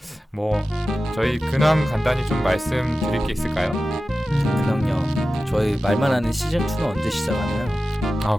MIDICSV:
0, 0, Header, 1, 5, 480
1, 0, Start_track
1, 0, Key_signature, -4, "major"
1, 0, Tempo, 357569
1, 693, Time_signature, 4, 2, 24, 8
1, 11100, End_track
2, 0, Start_track
2, 0, Title_t, "Trumpet"
2, 0, Program_c, 0, 56
2, 709, Note_on_c, 0, 63, 77
2, 813, Note_off_c, 0, 63, 0
2, 943, Note_on_c, 0, 65, 83
2, 1162, Note_off_c, 0, 65, 0
2, 1180, Note_on_c, 0, 67, 88
2, 1286, Note_off_c, 0, 67, 0
2, 1415, Note_on_c, 0, 68, 77
2, 1637, Note_off_c, 0, 68, 0
2, 1656, Note_on_c, 0, 72, 90
2, 1763, Note_off_c, 0, 72, 0
2, 1902, Note_on_c, 0, 70, 85
2, 2008, Note_off_c, 0, 70, 0
2, 2141, Note_on_c, 0, 72, 102
2, 2619, Note_on_c, 0, 68, 97
2, 2639, Note_off_c, 0, 72, 0
2, 3085, Note_off_c, 0, 68, 0
2, 3093, Note_on_c, 0, 65, 90
2, 3345, Note_on_c, 0, 63, 85
2, 3366, Note_off_c, 0, 65, 0
2, 4299, Note_off_c, 0, 63, 0
2, 4535, Note_on_c, 0, 63, 84
2, 4757, Note_off_c, 0, 63, 0
2, 4786, Note_on_c, 0, 65, 83
2, 5020, Note_on_c, 0, 67, 88
2, 5040, Note_off_c, 0, 65, 0
2, 5250, Note_on_c, 0, 68, 82
2, 5270, Note_off_c, 0, 67, 0
2, 5486, Note_off_c, 0, 68, 0
2, 5494, Note_on_c, 0, 72, 89
2, 5739, Note_on_c, 0, 70, 85
2, 5759, Note_off_c, 0, 72, 0
2, 5970, Note_off_c, 0, 70, 0
2, 5978, Note_on_c, 0, 67, 85
2, 6421, Note_off_c, 0, 67, 0
2, 6465, Note_on_c, 0, 63, 79
2, 6905, Note_off_c, 0, 63, 0
2, 6927, Note_on_c, 0, 63, 81
2, 7036, Note_off_c, 0, 63, 0
2, 7168, Note_on_c, 0, 67, 75
2, 7725, Note_off_c, 0, 67, 0
2, 8357, Note_on_c, 0, 63, 79
2, 8468, Note_off_c, 0, 63, 0
2, 8602, Note_on_c, 0, 65, 85
2, 8712, Note_off_c, 0, 65, 0
2, 8846, Note_on_c, 0, 67, 98
2, 8955, Note_off_c, 0, 67, 0
2, 9088, Note_on_c, 0, 68, 90
2, 9326, Note_on_c, 0, 72, 99
2, 9346, Note_off_c, 0, 68, 0
2, 9563, Note_on_c, 0, 70, 92
2, 9583, Note_off_c, 0, 72, 0
2, 9788, Note_off_c, 0, 70, 0
2, 9796, Note_on_c, 0, 72, 99
2, 10292, Note_on_c, 0, 68, 85
2, 10312, Note_off_c, 0, 72, 0
2, 10761, Note_off_c, 0, 68, 0
2, 10770, Note_on_c, 0, 65, 96
2, 10878, Note_off_c, 0, 65, 0
2, 11004, Note_on_c, 0, 63, 80
2, 11100, Note_off_c, 0, 63, 0
2, 11100, End_track
3, 0, Start_track
3, 0, Title_t, "Accordion"
3, 0, Program_c, 1, 21
3, 1157, Note_on_c, 1, 60, 70
3, 1163, Note_on_c, 1, 63, 61
3, 1167, Note_on_c, 1, 68, 73
3, 1501, Note_off_c, 1, 60, 0
3, 1504, Note_off_c, 1, 63, 0
3, 1506, Note_off_c, 1, 68, 0
3, 2116, Note_on_c, 1, 60, 73
3, 2125, Note_on_c, 1, 63, 61
3, 2131, Note_on_c, 1, 68, 71
3, 2460, Note_off_c, 1, 60, 0
3, 2465, Note_off_c, 1, 63, 0
3, 2468, Note_off_c, 1, 68, 0
3, 3072, Note_on_c, 1, 60, 72
3, 3079, Note_on_c, 1, 63, 57
3, 3084, Note_on_c, 1, 68, 81
3, 3419, Note_off_c, 1, 60, 0
3, 3422, Note_off_c, 1, 63, 0
3, 3424, Note_off_c, 1, 68, 0
3, 4036, Note_on_c, 1, 60, 82
3, 4039, Note_on_c, 1, 63, 73
3, 4045, Note_on_c, 1, 68, 95
3, 4380, Note_off_c, 1, 60, 0
3, 4382, Note_off_c, 1, 63, 0
3, 4385, Note_off_c, 1, 68, 0
3, 4995, Note_on_c, 1, 58, 68
3, 4997, Note_on_c, 1, 63, 58
3, 5008, Note_on_c, 1, 67, 82
3, 5340, Note_off_c, 1, 58, 0
3, 5341, Note_off_c, 1, 63, 0
3, 5346, Note_off_c, 1, 67, 0
3, 5950, Note_on_c, 1, 58, 71
3, 5951, Note_on_c, 1, 63, 62
3, 5957, Note_on_c, 1, 70, 75
3, 6297, Note_off_c, 1, 58, 0
3, 6298, Note_off_c, 1, 63, 0
3, 6300, Note_off_c, 1, 70, 0
3, 6921, Note_on_c, 1, 58, 71
3, 6923, Note_on_c, 1, 63, 61
3, 6929, Note_on_c, 1, 65, 71
3, 7262, Note_off_c, 1, 58, 0
3, 7263, Note_off_c, 1, 63, 0
3, 7266, Note_off_c, 1, 65, 0
3, 7880, Note_on_c, 1, 58, 77
3, 7881, Note_on_c, 1, 63, 71
3, 7893, Note_on_c, 1, 67, 91
3, 8222, Note_off_c, 1, 58, 0
3, 8222, Note_off_c, 1, 63, 0
3, 8228, Note_off_c, 1, 67, 0
3, 8842, Note_on_c, 1, 60, 70
3, 8848, Note_on_c, 1, 63, 61
3, 8855, Note_on_c, 1, 68, 78
3, 9182, Note_off_c, 1, 60, 0
3, 9185, Note_off_c, 1, 63, 0
3, 9189, Note_off_c, 1, 68, 0
3, 9809, Note_on_c, 1, 60, 65
3, 9812, Note_on_c, 1, 63, 65
3, 9821, Note_on_c, 1, 68, 78
3, 10146, Note_off_c, 1, 60, 0
3, 10147, Note_off_c, 1, 63, 0
3, 10152, Note_off_c, 1, 68, 0
3, 10756, Note_on_c, 1, 60, 66
3, 10766, Note_on_c, 1, 63, 61
3, 10769, Note_on_c, 1, 67, 79
3, 11099, Note_off_c, 1, 60, 0
3, 11100, Note_off_c, 1, 63, 0
3, 11100, Note_off_c, 1, 67, 0
3, 11100, End_track
4, 0, Start_track
4, 0, Title_t, "Fingered electric bass"
4, 0, Program_c, 2, 33
4, 688, Note_on_c, 2, 32, 85
4, 1458, Note_off_c, 2, 32, 0
4, 1650, Note_on_c, 2, 39, 92
4, 1843, Note_off_c, 2, 39, 0
4, 1894, Note_on_c, 2, 39, 78
4, 2085, Note_off_c, 2, 39, 0
4, 2606, Note_on_c, 2, 32, 85
4, 3377, Note_off_c, 2, 32, 0
4, 3569, Note_on_c, 2, 39, 101
4, 3762, Note_off_c, 2, 39, 0
4, 3806, Note_on_c, 2, 39, 77
4, 4001, Note_off_c, 2, 39, 0
4, 4048, Note_on_c, 2, 34, 75
4, 4434, Note_off_c, 2, 34, 0
4, 4527, Note_on_c, 2, 39, 79
4, 5297, Note_off_c, 2, 39, 0
4, 5486, Note_on_c, 2, 34, 92
4, 5680, Note_off_c, 2, 34, 0
4, 5727, Note_on_c, 2, 34, 82
4, 5921, Note_off_c, 2, 34, 0
4, 5970, Note_on_c, 2, 43, 80
4, 6354, Note_off_c, 2, 43, 0
4, 6451, Note_on_c, 2, 39, 82
4, 7219, Note_off_c, 2, 39, 0
4, 7399, Note_on_c, 2, 34, 88
4, 7596, Note_off_c, 2, 34, 0
4, 7640, Note_on_c, 2, 34, 78
4, 7837, Note_off_c, 2, 34, 0
4, 7885, Note_on_c, 2, 43, 77
4, 8271, Note_off_c, 2, 43, 0
4, 8364, Note_on_c, 2, 32, 84
4, 9135, Note_off_c, 2, 32, 0
4, 9338, Note_on_c, 2, 39, 95
4, 9527, Note_off_c, 2, 39, 0
4, 9572, Note_on_c, 2, 39, 76
4, 9763, Note_off_c, 2, 39, 0
4, 9821, Note_on_c, 2, 36, 73
4, 10201, Note_off_c, 2, 36, 0
4, 10293, Note_on_c, 2, 32, 94
4, 11059, Note_off_c, 2, 32, 0
4, 11100, End_track
5, 0, Start_track
5, 0, Title_t, "Drums"
5, 691, Note_on_c, 9, 74, 66
5, 696, Note_on_c, 9, 63, 34
5, 825, Note_off_c, 9, 74, 0
5, 831, Note_off_c, 9, 63, 0
5, 1171, Note_on_c, 9, 73, 64
5, 1180, Note_on_c, 9, 63, 76
5, 1305, Note_off_c, 9, 73, 0
5, 1314, Note_off_c, 9, 63, 0
5, 1408, Note_on_c, 9, 73, 66
5, 1542, Note_off_c, 9, 73, 0
5, 1649, Note_on_c, 9, 74, 64
5, 1660, Note_on_c, 9, 63, 34
5, 1784, Note_off_c, 9, 74, 0
5, 1795, Note_off_c, 9, 63, 0
5, 2134, Note_on_c, 9, 63, 77
5, 2138, Note_on_c, 9, 73, 62
5, 2268, Note_off_c, 9, 63, 0
5, 2272, Note_off_c, 9, 73, 0
5, 2381, Note_on_c, 9, 73, 61
5, 2515, Note_off_c, 9, 73, 0
5, 2616, Note_on_c, 9, 63, 33
5, 2623, Note_on_c, 9, 74, 63
5, 2750, Note_off_c, 9, 63, 0
5, 2758, Note_off_c, 9, 74, 0
5, 3095, Note_on_c, 9, 73, 62
5, 3099, Note_on_c, 9, 63, 75
5, 3230, Note_off_c, 9, 73, 0
5, 3233, Note_off_c, 9, 63, 0
5, 3332, Note_on_c, 9, 73, 65
5, 3466, Note_off_c, 9, 73, 0
5, 3570, Note_on_c, 9, 74, 65
5, 3576, Note_on_c, 9, 63, 31
5, 3704, Note_off_c, 9, 74, 0
5, 3710, Note_off_c, 9, 63, 0
5, 4050, Note_on_c, 9, 63, 76
5, 4055, Note_on_c, 9, 73, 65
5, 4185, Note_off_c, 9, 63, 0
5, 4189, Note_off_c, 9, 73, 0
5, 4291, Note_on_c, 9, 73, 69
5, 4425, Note_off_c, 9, 73, 0
5, 4529, Note_on_c, 9, 74, 67
5, 4533, Note_on_c, 9, 63, 34
5, 4663, Note_off_c, 9, 74, 0
5, 4668, Note_off_c, 9, 63, 0
5, 5007, Note_on_c, 9, 73, 60
5, 5009, Note_on_c, 9, 63, 73
5, 5142, Note_off_c, 9, 73, 0
5, 5143, Note_off_c, 9, 63, 0
5, 5248, Note_on_c, 9, 73, 70
5, 5382, Note_off_c, 9, 73, 0
5, 5489, Note_on_c, 9, 74, 62
5, 5494, Note_on_c, 9, 63, 34
5, 5623, Note_off_c, 9, 74, 0
5, 5628, Note_off_c, 9, 63, 0
5, 5961, Note_on_c, 9, 73, 62
5, 5970, Note_on_c, 9, 63, 67
5, 6096, Note_off_c, 9, 73, 0
5, 6105, Note_off_c, 9, 63, 0
5, 6207, Note_on_c, 9, 73, 61
5, 6341, Note_off_c, 9, 73, 0
5, 6449, Note_on_c, 9, 74, 69
5, 6458, Note_on_c, 9, 63, 32
5, 6583, Note_off_c, 9, 74, 0
5, 6592, Note_off_c, 9, 63, 0
5, 6919, Note_on_c, 9, 73, 67
5, 6934, Note_on_c, 9, 63, 74
5, 7053, Note_off_c, 9, 73, 0
5, 7068, Note_off_c, 9, 63, 0
5, 7169, Note_on_c, 9, 73, 66
5, 7303, Note_off_c, 9, 73, 0
5, 7403, Note_on_c, 9, 74, 65
5, 7415, Note_on_c, 9, 63, 33
5, 7537, Note_off_c, 9, 74, 0
5, 7549, Note_off_c, 9, 63, 0
5, 7892, Note_on_c, 9, 73, 61
5, 7895, Note_on_c, 9, 63, 75
5, 8026, Note_off_c, 9, 73, 0
5, 8029, Note_off_c, 9, 63, 0
5, 8131, Note_on_c, 9, 73, 58
5, 8266, Note_off_c, 9, 73, 0
5, 8374, Note_on_c, 9, 74, 70
5, 8375, Note_on_c, 9, 63, 33
5, 8508, Note_off_c, 9, 74, 0
5, 8509, Note_off_c, 9, 63, 0
5, 8848, Note_on_c, 9, 63, 78
5, 8855, Note_on_c, 9, 73, 67
5, 8982, Note_off_c, 9, 63, 0
5, 8989, Note_off_c, 9, 73, 0
5, 9088, Note_on_c, 9, 73, 68
5, 9222, Note_off_c, 9, 73, 0
5, 9327, Note_on_c, 9, 74, 67
5, 9333, Note_on_c, 9, 63, 34
5, 9461, Note_off_c, 9, 74, 0
5, 9468, Note_off_c, 9, 63, 0
5, 9805, Note_on_c, 9, 63, 67
5, 9806, Note_on_c, 9, 73, 63
5, 9940, Note_off_c, 9, 63, 0
5, 9941, Note_off_c, 9, 73, 0
5, 10041, Note_on_c, 9, 73, 68
5, 10175, Note_off_c, 9, 73, 0
5, 10286, Note_on_c, 9, 74, 66
5, 10289, Note_on_c, 9, 63, 33
5, 10421, Note_off_c, 9, 74, 0
5, 10423, Note_off_c, 9, 63, 0
5, 10764, Note_on_c, 9, 73, 63
5, 10768, Note_on_c, 9, 63, 74
5, 10899, Note_off_c, 9, 73, 0
5, 10902, Note_off_c, 9, 63, 0
5, 11010, Note_on_c, 9, 73, 72
5, 11100, Note_off_c, 9, 73, 0
5, 11100, End_track
0, 0, End_of_file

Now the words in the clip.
뭐 저희 근황 간단히 좀 말씀드릴 게 있을까요? 음, 그냥요. 저희 말만 하는 시즌 2는 언제 시작하나요? 아